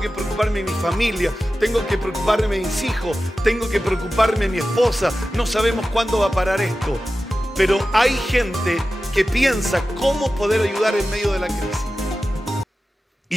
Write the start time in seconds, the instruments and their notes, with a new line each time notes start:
Already playing: supersaw synth G#3 F4 G4 C5, ambient pad G#3 F4 G4, synth bell D#6
0.06 synth pluck C4, closed hi-hat, shaker
0.18 sub bass F1, supersaw synth G#3 F4 G4 C5, synth pluck C4, open hi-hat, shaker
0.30 synth pluck G#4, closed hi-hat, shaker
0.42 supersaw synth G#3 F4 G4 C5, synth pluck C4, kick, closed hi-hat, shaker
0.55 synth pluck C4, closed hi-hat, shaker
0.67 sub bass F2, supersaw synth G#3 F4 G4 D#5, synth pluck A#4, synth bell D6, open hi-hat, shaker
0.80 closed hi-hat, shaker
0.92 kick, clap, closed hi-hat, shaker
1.04 supersaw synth G#3 F4 G4 C5, closed hi-hat, shaker
1.16 sub bass F1, open hi-hat, shaker
1.29 cross-stick, closed hi-hat, shaker
1.41 supersaw synth G#3 F4 G4 C5, synth pluck G#4, kick, closed hi-hat, shaker
1.53 synth pluck C4, closed hi-hat, shaker
1.66 sub bass F1, synth pluck C4, open hi-hat, shaker
1.78 supersaw synth G#3 F4 G4 C5, synth pluck C4, cross-stick, closed hi-hat, shaker
1.90 synth pluck G4, kick, clap, closed hi-hat, shaker
2.03 synth pluck C4, cross-stick, closed hi-hat, shaker
2.15 sub bass F1, supersaw synth G#3 F4 G4 C5, synth pluck C4, synth bell A#5, open hi-hat, shaker
2.27 synth pluck F4, closed hi-hat, shaker
2.39 supersaw synth G#3 F4 G4 C5, synth pluck C4, kick, closed hi-hat, shaker
2.51 synth pluck C4, closed hi-hat, shaker
2.64 sub bass F1, supersaw synth G#3 F4 G4 D#5, synth pluck D#4, open hi-hat, shaker
2.76 closed hi-hat, shaker
2.88 kick, clap, closed hi-hat, shaker
3.01 supersaw synth G#3 F4 G4 C5, closed hi-hat, shaker
3.13 sub bass F2, open hi-hat, shaker
3.25 closed hi-hat, shaker
3.38 supersaw synth A#2 A#3 D4 F4 C5, ambient pad A#3 C4 D4, synth pluck F4, synth bell D6, kick, closed hi-hat, ride, shaker
3.50 synth pluck A#3, closed hi-hat, shaker
3.62 sub bass A#1, synth pluck A#3, open hi-hat, ride, shaker
3.74 supersaw synth A#2 A#3 D4 F4 C5, synth pluck A#3, cross-stick, closed hi-hat, shaker
3.86 synth pluck F4, synth bell F6, kick, clap, closed hi-hat, ride, shaker
3.99 synth pluck A#3, closed hi-hat, shaker
4.11 sub bass A#1, supersaw synth A#2 A#3 D4 F4 C5, synth pluck A#3, open hi-hat, ride, shaker
4.24 synth pluck G4, closed hi-hat, shaker
4.36 supersaw synth A#2 A#3 D4 F4 C5, synth pluck A#3, kick, closed hi-hat, ride, shaker
4.48 synth pluck A#3, closed hi-hat, shaker
4.61 sub bass A#2, supersaw synth A#2 A#3 D4 F4 F5, synth pluck G#4, synth bell D6, open hi-hat, ride, shaker
4.73 closed hi-hat, shaker
4.85 kick, clap, closed hi-hat, ride, shaker
4.97 supersaw synth A#2 A#3 D4 F4 C5, closed hi-hat, shaker
5.10 sub bass A#1, open hi-hat, ride, shaker
5.22 cross-stick, closed hi-hat, shaker
5.34 supersaw synth A#2 A#3 D4 F4 C5, synth pluck F4, kick, closed hi-hat, ride, shaker
5.47 synth pluck A#3, closed hi-hat, shaker
5.59 sub bass A#1, synth pluck A#3, open hi-hat, ride, shaker
5.71 supersaw synth A#2 A#3 D4 F4 C5, synth pluck A#3, cross-stick, closed hi-hat, shaker
5.83 synth pluck F4, kick, clap, closed hi-hat, ride, shaker
5.96 synth pluck A#3, cross-stick, closed hi-hat, shaker
6.08 sub bass A#1, supersaw synth A#2 A#3 D4 F4 C5, synth pluck A#3, synth bell A#5, open hi-hat, ride, shaker
6.21 synth pluck G4, closed hi-hat, shaker
6.33 supersaw synth A#2 A#3 D4 F4 C5, synth pluck A#3, kick, closed hi-hat, ride, shaker
6.45 synth pluck A#3, closed hi-hat, shaker
6.57 supersaw synth A#2 A#3 D4 F4 F5, sub bass A#2, synth pluck G#4, open hi-hat, ride, shaker
6.70 closed hi-hat, shaker
6.82 kick, clap, closed hi-hat, ride, shaker
6.94 supersaw synth A#2 A#3 D4 F4 C5, closed hi-hat, shaker
7.06 sub bass A#1, open hi-hat, ride, shaker
7.19 closed hi-hat, shaker
7.31 supersaw synth G#3 F4 G4 C5, ambient pad G#3 F4 G4, synth pluck G#4, synth bell C6, kick, closed hi-hat, ride, shaker
7.44 synth pluck C4, closed hi-hat, shaker
7.56 sub bass F1, synth pluck C4, open hi-hat, ride, shaker
7.68 supersaw synth G#3 F4 G4 C5, synth pluck C4, cross-stick, closed hi-hat, shaker
7.80 synth pluck G#4, synth bell D#6, kick, clap, closed hi-hat, ride, shaker
7.92 synth pluck C4, closed hi-hat, shaker
8.05 sub bass F1, supersaw synth G#3 F4 G4 C5, synth pluck C4, open hi-hat, ride, shaker
8.17 synth pluck A#4, closed hi-hat, shaker
8.29 supersaw synth G#3 F4 G4 C5, synth pluck C4, kick, closed hi-hat, ride, shaker
8.42 synth pluck C4, closed hi-hat, shaker
8.54 sub bass F2, supersaw synth G#3 F4 G4 D#5, synth pluck C5, synth bell D6, open hi-hat, ride, shaker
8.67 closed hi-hat, shaker
8.79 kick, clap, closed hi-hat, ride, shaker
8.91 supersaw synth G#3 F4 G4 C5, closed hi-hat, shaker
9.03 sub bass F1, open hi-hat, ride, shaker
9.15 cross-stick, closed hi-hat, shaker
9.28 supersaw synth G#3 F4 G4 C5, ambient pad D#4, synth pluck F4, kick, closed hi-hat, ride, shaker
9.40 synth pluck F3, closed hi-hat, shaker
9.52 sub bass F1, synth pluck F3, open hi-hat, ride, shaker
9.65 synth pluck F3, supersaw synth G#3 F4 G4 C5, cross-stick, closed hi-hat, shaker
9.77 synth pluck F4, kick, clap, closed hi-hat, ride, shaker
9.89 synth pluck F3, cross-stick, closed hi-hat, shaker
10.02 sub bass F1, synth pluck F3, supersaw synth G#3 F4 G4 C5, synth bell A#5, open hi-hat, ride, shaker
10.14 synth pluck D4, closed hi-hat, shaker
10.26 synth pluck F3, supersaw synth G#3 F4 G4 C5, kick, closed hi-hat, ride, reverse cymbal, shaker
10.38 synth pluck F3, closed hi-hat, shaker
10.51 sub bass F2, supersaw synth G#3 F4 G4 D#5, synth pluck C4, open hi-hat, ride, shaker
10.62 closed hi-hat, shaker
10.75 clap, closed hi-hat, ride, shaker
10.88 supersaw synth G#3 F4 G4 C5, closed hi-hat, shaker
11.00 sub bass F1, open hi-hat, ride, shaker
11.12 closed hi-hat, shaker
11.24 supersaw synth G#2 G#3 C4 D#4 C5, ambient pad C4, synth pluck D#4, synth texture F4 F5, synth bell G#5, kick, closed hi-hat, ride, shaker
11.37 synth pluck G#3, closed hi-hat, shaker
11.49 sub bass G#1, synth pluck G#3, open hi-hat, ride, high bongo, shaker
11.62 supersaw synth G#2 G#3 C4 D#4 C5, synth pluck G#3, cross-stick, closed hi-hat, shaker
11.74 synth pluck D#4, synth bell C6, kick, clap, closed hi-hat, ride, shaker
11.86 synth pluck G#3, closed hi-hat, shaker
11.98 sub bass G#1, supersaw synth G#2 G#3 C4 D#4 C5, synth pluck G#3, open hi-hat, ride, high bongo, shaker
12.11 synth pluck F4, closed hi-hat, shaker
12.23 supersaw synth G#2 G#3 C4 D#4 C5, synth pluck G#3, kick, closed hi-hat, ride, shaker
12.35 synth pluck G#3, closed hi-hat, high conga, shaker
12.47 sub bass G#2, supersaw synth G#2 G#3 C4 D#4 F5, synth pluck G4, synth bell A#5, open hi-hat, ride, high bongo, shaker
12.59 closed hi-hat, low conga, shaker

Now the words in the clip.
que preocuparme de mi familia, tengo que preocuparme de mis hijos, tengo que preocuparme de mi esposa, no sabemos cuándo va a parar esto. Pero hay gente que piensa cómo poder ayudar en medio de la crisis. Y